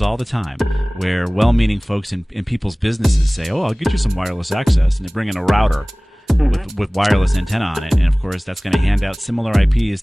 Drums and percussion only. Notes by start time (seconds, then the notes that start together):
0.03 closed hi-hat
0.19 closed hi-hat
0.44 closed hi-hat
0.59 kick, cross-stick, closed hi-hat
1.01 closed hi-hat
1.26 closed hi-hat
1.41 kick, closed hi-hat
1.83 closed hi-hat
2.07 closed hi-hat
3.04 kick, closed hi-hat, crash, cabasa
3.29 closed hi-hat
3.44 closed hi-hat, cabasa
3.69 closed hi-hat
3.85 kick, cross-stick, closed hi-hat
4.10 cabasa
4.26 closed hi-hat, cabasa
4.51 cross-stick, closed hi-hat, cabasa
4.67 kick, closed hi-hat, cabasa
5.08 closed hi-hat, cabasa
5.32 closed hi-hat, cabasa
5.48 kick, cross-stick, closed hi-hat
5.72 closed hi-hat, cabasa
5.88 closed hi-hat, cabasa
6.28 kick, closed hi-hat, cabasa
6.54 closed hi-hat
6.69 closed hi-hat, cabasa
6.94 closed hi-hat
7.10 kick, cross-stick, closed hi-hat
7.34 cabasa
7.49 closed hi-hat, cabasa
7.75 cross-stick, closed hi-hat, cabasa
7.91 kick, closed hi-hat, cabasa
8.32 closed hi-hat, cabasa
8.56 closed hi-hat, cabasa
8.73 kick, cross-stick, closed hi-hat
8.97 closed hi-hat, cabasa
9.14 closed hi-hat, cabasa
9.54 kick, closed hi-hat, cabasa
9.79 closed hi-hat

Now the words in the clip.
all the time, where well-meaning folks in, in people's businesses say, "Oh, I'll get you some wireless access," and they bring in a router with with wireless antenna on it, and of course that's going to hand out similar IPs